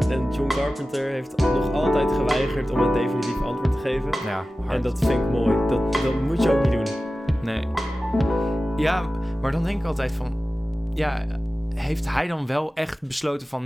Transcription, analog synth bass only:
Already playing: B1
0.29 A1
1.39 E1
2.11 F#1
3.92 E1
4.58 A#1
5.03 A1
5.74 A1
7.56 D2
7.76 B1
8.21 A1

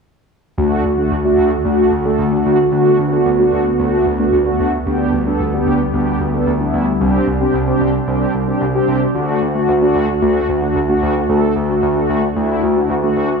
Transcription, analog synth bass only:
0.58 D2
0.85 D2
1.11 D2
1.38 D2
1.65 D2
1.92 D2
2.19 D2
2.46 D2
2.72 D2
2.99 D2
3.26 D2
3.52 D2
3.79 D2
4.06 D2
4.32 D2
4.60 D2
4.86 D2
5.13 D2
5.40 D2
5.66 D2
5.93 D2
6.20 D2
6.47 D2
6.74 D2
7.01 C2
7.27 C2
7.54 C2
7.81 C2
8.07 C2
8.34 C2
8.61 C2
8.88 C2
9.15 D2
9.42 D2
9.68 D2
9.95 D2
10.22 D2
10.49 D2
10.75 D2
11.02 D2
11.29 D2
11.56 D2
11.82 D2
12.09 D2
12.36 D2
12.63 D2
12.90 D2
13.17 D2

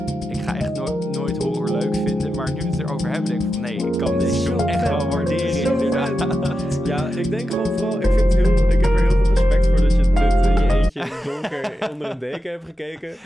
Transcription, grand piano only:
Already playing: F5
0.61 D#5
0.87 A#4
1.40 G#4
4.06 C#5
4.59 F5
4.86 C#5
5.26 C5
5.65 C5
5.92 C#5
8.04 C5
8.44 C5
8.84 A#4
9.37 C5
10.16 F5
10.70 D#5

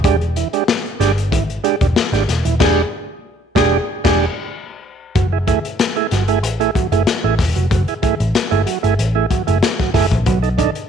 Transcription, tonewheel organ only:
0.04 G#3 D4 G4
0.37 E3
0.53 G#3 D4 G4
1.00 G#3 D4 G4
1.32 E3
1.64 G#3 D4 G4
1.81 D4 G4
2.13 G#3 D4 G4
2.45 E3
2.60 G#3 D4 G4
3.55 G#3 D4 G4
4.04 G#3 D4 G4
5.15 F#3
5.32 E4 G#4
5.47 A3 E4 G#4
5.96 A3 E4 G#4
6.12 F#3
6.28 A3 E4 G#4
6.60 A3 E4 G#4
6.75 F#3
6.92 A3 E4 G#4
7.24 A3 E4 G#4
7.56 F#3
7.70 F#3
7.88 E4 G#4
8.02 A3 E4 G#4
8.51 A3 E4 G#4
8.66 F#3
8.83 A3 E4 G#4
9.15 A3 E4 G#4
9.30 F#3
9.47 A3 E4 G#4
9.63 E4 G#4
9.80 F#3
9.94 A3 E4 G#4
10.26 B2 F#3
10.42 D#4 A4
10.58 D4 D#4 A4

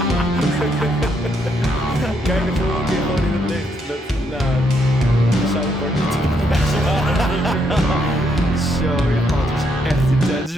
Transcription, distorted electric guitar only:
0.10 F3
0.42 D3
1.02 A#2
1.63 D2
1.94 D2
2.25 F2
2.55 D2
3.16 G2
4.40 C3
5.00 A#2
5.32 G2
5.93 D2
6.54 D2
7.15 F2
7.76 D2
8.38 F2
8.98 A#2
9.29 D2
9.90 C3
10.20 muted distorted electric guitar stroke

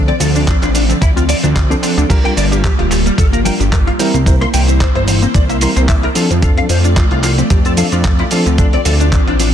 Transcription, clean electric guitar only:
0.08 D5
0.20 A4
0.35 D4
0.48 D4
0.63 D4
0.75 D4
0.89 D3
1.02 E4
1.16 F4
1.29 D5
1.43 D4
1.55 F4
1.70 C4
1.83 D4
1.98 D3
2.10 G4
2.25 G5
2.37 D5
2.52 G4
2.64 G4
2.79 G4
2.91 G4
3.06 G3
3.18 A4
3.33 A#4
3.45 G5
3.60 G4
3.72 A#4
3.87 F4
3.99 C5
4.14 C4
4.27 C5
4.41 C6
4.54 G5
4.69 C5
4.81 C5
4.96 C5
5.08 C5
5.23 C4
5.35 D5
5.50 E5
5.62 C6
5.77 C5
5.89 E5
6.04 A#4
6.16 F4
6.31 F3
6.43 F4
6.58 F5
6.70 C5
6.85 F4
6.97 F4
7.12 F4
7.23 F4
7.38 F3
7.50 G4
7.66 A4
7.78 F5
7.92 F4
8.05 A4
8.20 E4
8.31 F4
8.46 F3
8.58 D4
8.73 D5
8.85 A4
9.00 D4
9.12 D4
9.27 D4
9.40 D4

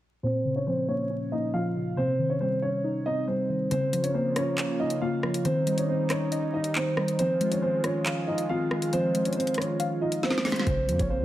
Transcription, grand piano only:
0.23 C4 C5
0.56 C#4 C#5
0.67 C4 C5
0.88 C#4 C#5
1.32 D#4 D#5
1.54 F4 F5
1.97 C4 C5
2.30 C#4 C#5
2.41 C4 C5
2.62 C#4 C#5
3.06 D#4 D#5
3.27 C4 C5
3.71 C4 C5
4.04 C#4 C#5
4.14 C4 C5
4.36 C#4 C#5
4.80 D#4 D#5
5.01 F4 F5
5.45 C4 C5
5.78 C#4 C#5
5.88 C4 C5
6.10 C#4 C#5
6.54 D#4 D#5
6.75 C4 C5
7.19 C4 C5
7.52 C#4 C#5
7.62 C4 C5
7.84 C#4 C#5
8.27 D#4 D#5
8.49 F4 F5
8.93 C4 C5
9.25 C#4 C#5
9.36 C4 C5
9.58 C#4 C#5
10.02 D#4 D#5
10.23 C4 C5
10.67 C4 C5
10.99 C#4 C#5
11.10 C4 C5

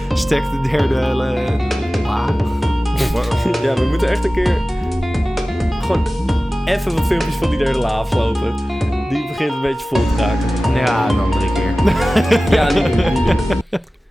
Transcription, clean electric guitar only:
0.11 C5
0.33 A#4
0.79 A#4
1.02 G#4
1.37 F4
1.60 F#4
1.82 F4
2.05 G#4
2.17 A#4
2.62 A#4
2.86 G#4
3.31 A#4
3.77 C5
4.00 A#4
4.46 A#4
4.69 F#4
5.03 F4
5.26 F#4
5.48 F4
5.72 G#4
5.83 A#4
6.29 A#4
6.52 G#4
6.97 A#4
7.43 C5
7.66 A#4
8.12 A#4
8.35 G#4
8.70 F4
8.92 F#4
9.15 F4
9.38 G#4
9.49 A#4
9.95 A#5
10.18 G#5
10.64 A#5
11.10 C6
11.32 A#5
11.78 A#5
12.02 F#5
12.35 F5
12.59 F#5
12.81 F5
13.05 G#5
13.16 A#5

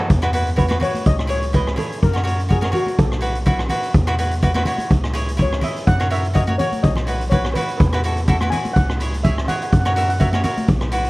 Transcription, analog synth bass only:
0.10 E2
1.06 C#2
2.03 F#2
2.99 B1
3.94 E2
4.91 C#2
5.87 F#2
6.84 B1
7.80 E2
8.76 C#2
9.72 F#2
10.68 B1

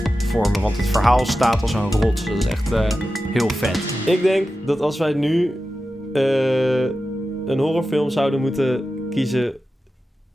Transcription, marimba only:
0.06 G#3
0.31 G#3
0.80 G#3
0.94 D#4
1.19 G#3
1.29 G#3
1.53 G#3
1.92 D#4
2.02 F3
2.27 G#3
2.52 G#3
2.91 D#4
3.01 G#3
3.15 G#3
3.40 G#3
3.50 G#4
3.65 F4
3.75 G#3
3.89 D#4

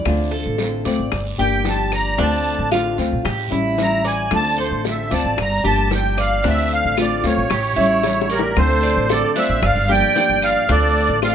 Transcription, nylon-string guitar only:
0.06 D3 A3 C4 F4
0.58 D3 A3 C4 F4
0.85 A3 C4 F4
1.12 muted nylon-string guitar stroke
1.38 F3 A#3 D4 G4
1.65 F3 A#3 D4 G4
2.17 D3 A3 C4 F4
2.71 D3 A3 C4 F4
2.98 A3 C4 F4
3.24 muted nylon-string guitar stroke
3.50 G3 C#4 E4
3.78 E3 G3 C#4 E4
4.31 D3 A3 C4 F4
4.85 D3 A3 C4 F4
5.11 A3 C4 F4
5.37 muted nylon-string guitar stroke
5.64 F3 A#3 D4 G4
5.90 F3 A#3 D4 G4
6.43 D3 A3 C4 F4
6.97 D3 A3 C4 F4
7.24 A3 C4 F4
7.50 muted nylon-string guitar stroke
7.76 G3 C#4 E4
8.03 E3 G3 C#4 E4
8.55 D3 A3 C4 F4
9.10 D3 A3 C4 F4
9.36 A3 C4 F4
9.62 muted nylon-string guitar stroke
9.89 F3 A#3 D4 G4
10.16 F3 A#3 D4 G4
10.69 D3 A3 C4 F4
11.22 D3 A3 C4 F4

